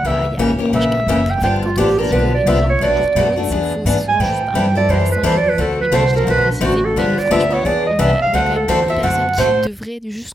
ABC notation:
X:1
M:4/4
L:1/16
Q:"Swing" 1/4=174
K:G
V:1 name="Clarinet"
e2 z6 e6 g2 | g2 =F2 G2 _B2 =B2 d2 e2 ^c2 | d6 z8 ^g2 | g6 d2 c2 B2 (3c2 d2 B2 |
A2 B2 c2 _B2 =B2 D2 F2 A2 | B2 d2 e2 ^c2 d2 _e2 =e2 =f2 | f2 A2 c2 e2 f4 c4 |]
V:2 name="Steel-string acoustic guitar"
[^C,E,^A,^CG]2 z2 [C,E,A,CG] z [A,CG]2 [C,E,A,CG]2 z2 [C,E,A,CG] z3 | [D,=F,B,DG]2 z2 [D,F,B,DG] z [B,DG]2 [D,F,B,DG]2 z2 [D,F,B,DG] z3 | [B,,F,A,DF]2 z2 [B,,F,A,DF] z [A,DF]2 [E,B,D^G]2 z2 [E,B,DG] z3 | [E,G,CEA]2 z2 [E,G,CEA] z [CEA]2 [E,G,CEA]2 z2 [E,G,CEA] z3 |
[D,A,CFA]2 z2 [D,A,CFA] z [CFA]2 [D,A,CFA]2 z2 [D,A,CFA] z3 | [D,=F,B,DG]2 z2 [D,F,B,DG] z [B,DG]2 [E,B,D^G]2 z2 [E,B,DG] z3 | [D,A,CFA]2 z2 [D,A,CFA] z [CFA]2 [D,A,CFA]2 z2 [D,A,CFA] z3 |]
V:3 name="Upright bass" clef=bass
^C,,4 A,,,2 z2 ^A,,,4 F,,,4 | G,,,4 A,,,4 B,,,4 C,,4 | B,,,2 z2 F,,4 E,,4 ^G,,4 | A,,4 G,,4 F,,4 E,,4 |
D,,4 C,,4 B,,,4 A,,,4 | G,,,4 D,,4 E,,4 C,,2 z2 | D,,4 E,,4 F,,4 A,,4 |]